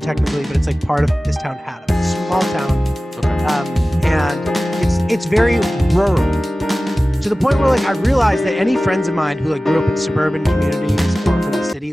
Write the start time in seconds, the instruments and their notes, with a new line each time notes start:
Already playing: grand piano D#3 A#3 D4 G4
0.01 closed hi-hat
0.17 fingered electric bass D2, kick, closed hi-hat
0.27 snare, clap, closed hi-hat
0.44 snare, closed hi-hat
0.55 fingered electric bass D#2, kick, closed hi-hat
0.71 closed hi-hat
0.81 closed hi-hat
0.97 fingered electric bass D#2, closed hi-hat
1.08 grand piano D#5, kick, closed hi-hat
1.25 fingered electric bass D2, closed hi-hat
1.36 grand piano G5
1.89 fingered electric bass F2, grand piano F3 C4 D#4 G#4, kick, closed hi-hat, crash, shaker
2.05 closed hi-hat, shaker
2.15 closed hi-hat, shaker
2.32 grand piano F3 C4 D#4 G#4, muted fingered electric bass stroke, closed hi-hat, shaker
2.42 snare, clap, closed hi-hat, shaker
2.59 snare, closed hi-hat, shaker
2.69 fingered electric bass C2, kick, closed hi-hat, shaker
2.86 closed hi-hat, shaker
2.96 closed hi-hat, shaker
3.12 closed hi-hat, shaker
3.23 fingered electric bass D#2, grand piano F3 C4 D#4 G#4, kick, closed hi-hat
3.39 closed hi-hat, shaker
3.49 snare, clap, closed hi-hat, shaker
3.65 closed hi-hat, shaker
3.76 fingered electric bass D#2, kick, open hi-hat, shaker
3.92 fingered electric bass E2, closed hi-hat, shaker
4.02 fingered electric bass F2, grand piano F3 C4 D#4 A#4, kick, closed hi-hat, shaker
4.19 closed hi-hat, shaker
4.29 closed hi-hat, tambourine, shaker
4.45 grand piano F3 C4 D#4 G#4, muted fingered electric bass stroke, closed hi-hat, shaker
4.56 snare, clap, closed hi-hat, tambourine, shaker
4.73 snare, closed hi-hat, shaker
4.83 fingered electric bass F2, kick, closed hi-hat, tambourine, shaker
4.99 closed hi-hat, shaker
5.10 closed hi-hat, tambourine, shaker
5.26 closed hi-hat, shaker
5.36 fingered electric bass D#2, grand piano F3 C4 D#4 F4 G#5, kick, closed hi-hat, tambourine
5.53 grand piano G5, closed hi-hat, shaker
5.63 grand piano F5, muted fingered electric bass stroke, snare, clap, closed hi-hat, tambourine, shaker
5.80 fingered electric bass F2, kick, closed hi-hat, shaker
5.90 kick, open hi-hat, tambourine, shaker
6.07 fingered electric bass D2, closed hi-hat, shaker
6.17 fingered electric bass D#2, grand piano G3 D4 D#4 A#4, kick, closed hi-hat, shaker
6.33 closed hi-hat, shaker
6.44 closed hi-hat, tambourine, shaker
6.60 grand piano G3 D4 D#4 A#4, muted fingered electric bass stroke, closed hi-hat, shaker
6.70 snare, clap, closed hi-hat, tambourine, shaker
6.87 snare, closed hi-hat, shaker
6.97 fingered electric bass C2, kick, closed hi-hat, tambourine, shaker
7.14 closed hi-hat, shaker
7.24 closed hi-hat, tambourine, shaker
7.41 closed hi-hat, shaker
7.50 fingered electric bass D2, grand piano G3 D4 D#4 G#4, kick, closed hi-hat, tambourine
7.58 grand piano A#4
7.68 closed hi-hat, shaker
7.78 snare, clap, closed hi-hat, tambourine, shaker
7.95 closed hi-hat, shaker
8.05 fingered electric bass D2, kick, open hi-hat, tambourine, shaker
8.21 fingered electric bass D2, closed hi-hat, shaker
8.32 grand piano G3 D4 D#4 G4
8.74 grand piano G3 D4 D#4 A#4
9.65 grand piano G3 D4 D#4 A#4
10.45 fingered electric bass F2, grand piano G#3 C4 D#4 F4 C5, kick, closed hi-hat, shaker
10.62 closed hi-hat, shaker
10.72 closed hi-hat, tambourine, shaker
10.89 fingered electric bass G#2, closed hi-hat, shaker
10.99 fingered electric bass F2, snare, clap, closed hi-hat, tambourine, shaker
11.15 snare, closed hi-hat, shaker
11.26 fingered electric bass F3, grand piano G#3 C4 D#4 F4 C5, kick, closed hi-hat, tambourine
11.42 closed hi-hat, shaker
11.52 grand piano G#3 C4 D#4 F4 C5, closed hi-hat, tambourine, shaker
11.69 closed hi-hat, shaker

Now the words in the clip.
technically, but it's like part of this town, Haddam. Small town, Okay. um, and it's it's very rural, to the point where like I've realized that any friends of mine who like grew up in suburban communities or from the city,